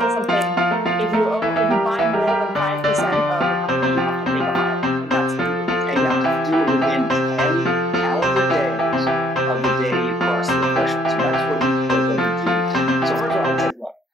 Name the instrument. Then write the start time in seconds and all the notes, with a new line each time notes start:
grand piano
0.00 A#3 A#4 C5
0.28 F3 F4 F5
0.57 F3 F4 F5
0.71 A3 A4 A#4
0.85 F3 F4 F5
1.13 A3 A4 A#4
1.42 E3 E4 E5
1.56 E3 E4 E5
1.70 G3 G4 A#4
1.99 E3 E4 E5
2.13 G3 G4 A#4
2.27 G3 G4 A#4
2.55 D3 D4 D5
2.84 D3 D4 D5
2.98 F3 F4 G4
3.12 D3 D4 D5
3.40 F3 F4 G4
3.68 C3 C4 C5
3.82 C3 C4 C5
3.97 F3 F4 G4
4.26 C3 C4 C5
4.40 F3 F4 G4
4.55 F3 F4 G4
4.83 C3 C4 C5
5.10 C3 C4 C5
5.39 F3 F4 A4
5.68 F3 F4 A4
5.96 C3 C4 C5
6.10 C3 C4 C5
6.24 E3 E4 G4
6.52 E3 E4 G4
6.67 C3 C4 C5
6.81 E3 E4 G4
7.10 C3 C4 C5
7.38 C3 C4 C5
7.65 F3 F4 A4
7.93 F3 F4 A4
8.22 C3 C4 C5
8.36 C3 C4 C5
8.50 E3 E4 G4
8.79 E3 E4 G4
8.93 C3 C4 C5
9.07 E3 E4 G4
9.36 C3 C4 C5
9.64 C3 C4 C5
9.92 F3 F4 A4
10.21 F3 F4 A4
10.48 C3 C4 C5
10.62 C3 C4 C5
10.76 E3 E4 G4
11.05 E3 E4 G4
11.19 C3 C4 C5
11.33 E3 E4 G4
11.61 C3 C4 C5
11.89 C3 C4 C5
12.18 F3 F4 A4
12.46 F3 F4 A4
12.74 C3 C4 C5
12.88 C3 C4 C5
13.02 E3 E4 G4
13.30 E3 E4 G4
13.44 C3 C4 C5
13.58 E3 E4 G4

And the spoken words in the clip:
or something. If you owe, if you buy more than five percent of a company, you have to make a filing, and that's what he didn't do. and you have to do it within 10 calendar days of the day you cross the threshold. So that's what he what he didn't do. So first of all, I'd say, look,